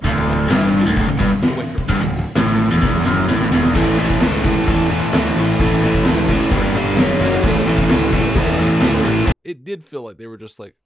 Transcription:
0.04 picked electric bass D1, overdriven electric guitar D2, kick, open hi-hat
0.29 open hi-hat
0.50 picked electric bass G1, overdriven electric guitar G2, snare, open hi-hat
0.74 open hi-hat
0.85 picked electric bass D1, overdriven electric guitar D2
0.97 kick, open hi-hat
1.08 picked electric bass D1, overdriven electric guitar D2
1.19 picked electric bass G1, overdriven electric guitar G2, kick, open hi-hat
1.32 snare
1.43 snare, open hi-hat
1.67 open hi-hat
1.78 kick
1.89 picked electric bass G1, overdriven electric guitar G2, kick, open hi-hat
2.01 picked electric bass D1, overdriven electric guitar D2
2.12 open hi-hat
2.35 picked electric bass A1, overdriven electric guitar A2, snare, open hi-hat
2.60 open hi-hat
2.71 picked electric bass E1, overdriven electric guitar E2
2.81 picked electric bass E1, overdriven electric guitar E2, kick, snare
3.05 picked electric bass F#1, overdriven electric guitar F#2, snare
3.28 picked electric bass A1, overdriven electric guitar A2, snare
3.40 snare
3.51 picked electric bass E1, overdriven electric guitar E2, snare
3.63 snare
3.75 picked electric bass A1, overdriven electric guitar A2 E3 A3, kick, crash
3.98 overdriven electric guitar A2 E3 A3
4.09 kick, snare
4.20 picked electric bass C#2, overdriven electric guitar A2 E3 A3, snare, crash
4.44 overdriven electric guitar A2 E3 A3, kick
4.67 picked electric bass E2, overdriven electric guitar A2 E3 A3, kick, crash
4.79 snare
4.90 overdriven electric guitar A2 E3 A3
5.13 picked electric bass D2, overdriven electric guitar A2 E3 A3, snare, crash
5.37 picked electric bass A1, overdriven electric guitar A2 E3 A3
5.59 picked electric bass A1, overdriven electric guitar A2 E3 A3, kick, crash
5.82 overdriven electric guitar A2 E3 A3
5.94 kick
6.05 picked electric bass C#2, overdriven electric guitar A2 E3 A3, snare, crash
6.29 overdriven electric guitar A2 E3 A3, kick
6.51 picked electric bass G1, overdriven electric guitar G2 D3 G3, kick, crash
6.75 overdriven electric guitar G2 D3 G3
6.97 picked electric bass F#1, overdriven electric guitar F#2 C#3 F#3, snare, crash
7.19 picked electric bass F#1, overdriven electric guitar F#2 C#3 F#3
7.43 picked electric bass A1, overdriven electric guitar A2 E3 A3, kick, crash
7.67 overdriven electric guitar A2 E3 A3
7.78 kick, snare
7.88 picked electric bass C#2, overdriven electric guitar A2 E3 A3, snare, crash
8.12 overdriven electric guitar A2 E3 A3, kick
8.36 picked electric bass E2, overdriven electric guitar A2 E3 A3, kick, crash
8.59 overdriven electric guitar A2 E3 A3
8.81 picked electric bass D2, overdriven electric guitar A2 E3 A3, snare, crash
9.04 picked electric bass A1, overdriven electric guitar A2 E3 A3
9.26 picked electric bass A1, overdriven electric guitar A2 E3 A3, kick, crash

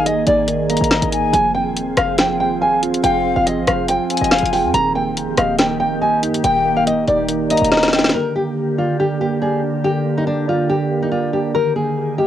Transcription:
Already playing: 808-style bass G#1, tine electric piano D#3 A#3 D#4 D#5, ambient pad D#3 A#3 G#4
0.06 nylon-string guitar D#5, closed hi-hat
0.27 808-style bass G#1, tine electric piano D#4, nylon-string guitar D5, closed hi-hat
0.48 tine electric piano D#3, closed hi-hat
0.69 tine electric piano A#3, nylon-string guitar D#5, flute A#5, closed hi-hat
0.77 closed hi-hat
0.81 808-style bass G#1, closed hi-hat
0.91 nylon-string guitar D#5, tine electric piano D#5, snare
1.02 808-style bass G#1, closed hi-hat
1.12 tine electric piano D#4, flute G#5, closed hi-hat
1.23 808-style bass G1
1.33 808-style bass F1, ambient pad F3 C4, tine electric piano F3, nylon-string guitar G#5, closed hi-hat
1.55 tine electric piano C4, nylon-string guitar G5
1.66 808-style bass D#1
1.77 closed hi-hat
1.97 808-style bass F1, tine electric piano F5, nylon-string guitar F5, cross-stick, closed hi-hat
2.18 tine electric piano F3, nylon-string guitar G5, snare, closed hi-hat
2.40 tine electric piano C4, nylon-string guitar G5
2.61 tine electric piano F5, nylon-string guitar G#5
2.82 808-style bass G1, tine electric piano F4, closed hi-hat
2.94 808-style bass F1, closed hi-hat
3.03 808-style bass F1, tine electric piano F3, flute F5, nylon-string guitar G5, closed hi-hat
3.25 tine electric piano C4
3.36 808-style bass F1, nylon-string guitar F5
3.46 nylon-string guitar D#5, closed hi-hat
3.57 808-style bass G#1
3.67 808-style bass F1, tine electric piano F5, nylon-string guitar F5, cross-stick, closed hi-hat
3.88 tine electric piano F3, nylon-string guitar G5, closed hi-hat
4.10 tine electric piano C4, flute G#5, closed hi-hat
4.17 nylon-string guitar D#5, closed hi-hat
4.21 808-style bass F1, closed hi-hat
4.31 nylon-string guitar F5, tine electric piano F5, snare, closed hi-hat
4.38 closed hi-hat
4.43 808-style bass F1, closed hi-hat
4.53 tine electric piano F4, nylon-string guitar G5, open hi-hat
4.64 808-style bass F2
4.74 808-style bass D#1, ambient pad D#3 A#3 G4, tine electric piano D#3, nylon-string guitar A#5, closed hi-hat
4.95 tine electric piano A#3, nylon-string guitar G5
5.16 808-style bass F1, closed hi-hat
5.28 808-style bass D#1
5.37 808-style bass D#1, tine electric piano D#5, nylon-string guitar F5, cross-stick, closed hi-hat
5.58 tine electric piano D#3, nylon-string guitar G5, snare, closed hi-hat
5.80 tine electric piano A#3, nylon-string guitar G5
6.01 tine electric piano D#5, nylon-string guitar G#5
6.23 808-style bass G2, tine electric piano D#4, closed hi-hat
6.34 closed hi-hat
6.44 808-style bass D#1, tine electric piano D#3, flute G5, nylon-string guitar G5, closed hi-hat
6.65 tine electric piano A#3
6.76 nylon-string guitar F5
6.87 nylon-string guitar D#5, closed hi-hat
7.08 808-style bass D#1, tine electric piano D#4, nylon-string guitar D5, closed hi-hat
7.29 tine electric piano D#3, closed hi-hat
7.50 tine electric piano A#3, nylon-string guitar D#5, flute A#5, closed hi-hat
7.58 closed hi-hat
7.62 808-style bass D#1, closed hi-hat
7.72 nylon-string guitar D#5, tine electric piano D#5, snare
7.77 snare
7.83 snare, closed hi-hat
7.88 snare
7.93 tine electric piano D#4, flute G5, snare, closed hi-hat
7.99 snare
8.04 snare
8.09 snare
8.14 tine electric piano D3, ambient pad D3 A#3 G4, nylon-string guitar A#4
8.36 tine electric piano A#3, nylon-string guitar G4
8.78 nylon-string guitar F4, tine electric piano D5
8.99 tine electric piano D3, nylon-string guitar G4
9.21 tine electric piano A#3, nylon-string guitar G4
9.42 nylon-string guitar G#4, tine electric piano D5
9.63 tine electric piano D4
9.84 tine electric piano D3, nylon-string guitar G4
10.06 tine electric piano A#3
10.17 nylon-string guitar D#4
10.27 nylon-string guitar D4
10.48 nylon-string guitar F4, tine electric piano D5
10.69 tine electric piano D3, nylon-string guitar G4
10.91 tine electric piano A#3
11.02 nylon-string guitar D#4
11.12 nylon-string guitar F4, tine electric piano D5
11.33 tine electric piano D4, nylon-string guitar G4
11.54 tine electric piano D#3, ambient pad D#3 A#3 G#4, nylon-string guitar A#4
11.76 tine electric piano A#3, nylon-string guitar G#4
12.18 nylon-string guitar G4, tine electric piano D#5

